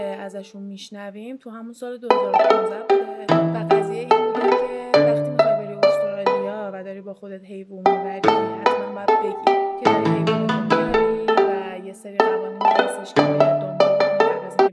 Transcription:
Already playing: A4
2.10 B4
2.34 G5 A5
2.39 D5 E5
2.44 B4
2.50 A4
2.90 G4
3.29 E3 E4
3.71 G4
4.11 A4
4.35 B3 D4
4.41 E4 G4
4.48 A4 B4
4.94 D3 D5
5.39 E5
5.83 D5
6.26 B4
7.86 G4
8.24 A2
8.28 A4
8.66 B4
9.08 A4
9.33 G4
9.47 G4
9.85 A2 A4
10.05 E3
10.27 A3
10.49 B3
10.70 E4 B4
10.94 A4
11.28 A4
11.37 G4
12.20 A4
12.61 A5 B5
12.68 E5 G5
12.75 B4 D5
13.16 D3 D5
13.40 E5
13.80 D5
14.00 D5
14.20 B4
14.59 G4

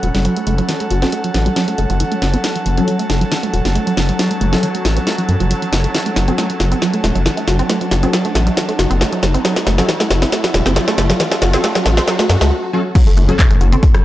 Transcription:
Already playing: F#3 C#4 A4 F#5 B5, riser
0.03 E1 F#3, open hi-hat
0.15 F#1 G3, snare, closed hi-hat
0.25 F#3 A5, closed hi-hat
0.36 A3, closed hi-hat
0.47 F#1 A3, open hi-hat
0.58 F#3, closed hi-hat
0.69 E3, snare, closed hi-hat
0.80 A3, closed hi-hat
0.90 F#1 F#4, open hi-hat
1.02 F#3 C4 C#4 A4, snare, closed hi-hat
1.12 A3, closed hi-hat
1.24 F#3, closed hi-hat
1.34 A1 F#3, snare, open hi-hat
1.46 G3, closed hi-hat
1.56 F#3, snare, closed hi-hat
1.68 A3, closed hi-hat
1.78 F#1 A3, open hi-hat
1.90 F#1 F#3, closed hi-hat
2.00 E3, closed hi-hat
2.12 A3, closed hi-hat
2.22 F#1 F#4, snare, open hi-hat
2.34 C4, closed hi-hat
2.44 A3, snare, closed hi-hat
2.55 F#3, closed hi-hat
2.66 F#1 F#3, open hi-hat
2.77 F#3 G3 C#4 A4, closed hi-hat
2.88 F#3, closed hi-hat
2.99 A3, closed hi-hat
3.10 F#1 A3, snare, open hi-hat
3.21 F#3, closed hi-hat
3.32 E3, snare, closed hi-hat
3.43 A3, closed hi-hat
3.53 E1 F#4, open hi-hat
3.65 F#1 C4, snare, closed hi-hat
3.75 A3, closed hi-hat
3.87 F#3, closed hi-hat
3.97 F#1 F#3, snare, open hi-hat
4.09 G3, closed hi-hat
4.19 F#3, snare, closed hi-hat
4.31 A3, closed hi-hat
4.41 F#1 A3, open hi-hat
4.53 F#3 C#4 A4, snare, closed hi-hat
4.63 E3, closed hi-hat
4.75 A3, closed hi-hat
4.85 A1 F#4, snare, open hi-hat
4.97 C4, closed hi-hat
5.07 A3, snare, closed hi-hat
5.18 F#3, closed hi-hat
5.29 F#2 F#3, open hi-hat
5.40 F#1 F#3, closed hi-hat
5.51 F#3, closed hi-hat
5.62 F#3, closed hi-hat
5.72 F#1 F#3, snare, open hi-hat
5.84 A3, closed hi-hat
5.94 E3, snare, closed hi-hat, shaker
6.06 A3, closed hi-hat
6.16 F#1 F#4, snare, open hi-hat, shaker
6.28 F#3 C4 C#4 A4, closed hi-hat, shaker
6.38 A3, snare, closed hi-hat, shaker
6.50 F#3, closed hi-hat
6.60 F#1 F#3, snare, open hi-hat, shaker
6.72 C4, closed hi-hat, shaker
6.82 F#3, snare, closed hi-hat, shaker
6.94 A3, closed hi-hat
7.04 E1 A3, snare, open hi-hat, shaker
7.15 F#1 F#3, closed hi-hat, shaker
7.26 E3, snare, closed hi-hat, shaker
7.37 A3, closed hi-hat
7.48 F#1 F#4, snare, open hi-hat, shaker
7.59 C4, closed hi-hat, shaker
7.70 A3, snare, closed hi-hat, shaker
7.81 F#3, closed hi-hat
7.91 F#1 F#3, snare, open hi-hat, shaker
8.03 F#3 C4 C#4 A4, closed hi-hat, shaker
8.13 F#3, snare, closed hi-hat, shaker
8.25 A3, closed hi-hat
8.35 A1 A3, snare, open hi-hat, shaker
8.47 F#3, closed hi-hat, shaker
8.57 E3, snare, closed hi-hat, shaker
8.69 A3, closed hi-hat
8.79 F#1 F#4, snare, open hi-hat, shaker
8.91 F#1 C4, closed hi-hat, shaker
9.01 A3, snare, closed hi-hat, shaker
9.12 F#3, closed hi-hat
9.23 F#1 F#3, snare, open hi-hat, shaker
9.34 C4, closed hi-hat, shaker
9.45 F#3, snare, closed hi-hat, shaker
9.56 A3, snare, closed hi-hat
9.67 F#1 A3, snare, open hi-hat, shaker
9.78 F#3 C#4 A4, snare, closed hi-hat, shaker
9.89 E3, snare, closed hi-hat, shaker
10.00 A3, snare, closed hi-hat
10.10 F#1 F#4, snare, open hi-hat, shaker
10.22 C4, snare, closed hi-hat, shaker
10.32 A3, snare, closed hi-hat, shaker
10.44 F#3, snare, closed hi-hat
10.54 E1 F#3, snare, open hi-hat, shaker
10.66 F#1 C4, snare, closed hi-hat, shaker
10.76 F#3, snare, closed hi-hat, shaker
10.88 A3, snare, closed hi-hat
10.98 F#1 A3, snare, open hi-hat, shaker
11.10 F#3, snare, closed hi-hat, shaker
11.20 E3, snare, closed hi-hat, shaker
11.32 A3, snare, closed hi-hat
11.42 F#1 F#4, snare, open hi-hat, shaker
11.53 F#3 C4 C#4 A4, snare, closed hi-hat, shaker
11.64 A3, snare, closed hi-hat, shaker
11.75 F#3, snare, closed hi-hat
11.86 A1 F#3, snare, open hi-hat, shaker
11.97 C4, snare, closed hi-hat, shaker
12.08 F#3, snare, closed hi-hat, shaker
12.19 A3, snare, closed hi-hat
12.29 F#2 F#3, snare, open hi-hat, shaker
12.41 C#2 A3, snare, closed hi-hat, shaker
12.73 F#3 C#4 A4
12.95 F#3 C#4, kick, closed hi-hat, crash, impact, shaker
13.07 A3, closed hi-hat
13.17 F#1 A3, open hi-hat, shaker
13.24 A4
13.29 F#3 C#4 A4, closed hi-hat, shaker
13.39 E3, kick, clap, closed hi-hat, shaker
13.51 A3, closed hi-hat
13.61 F#1 F#4, open hi-hat, shaker
13.72 C4, closed hi-hat, shaker
13.83 A3, kick, closed hi-hat, shaker
13.94 F#3 F#5, cross-stick, closed hi-hat

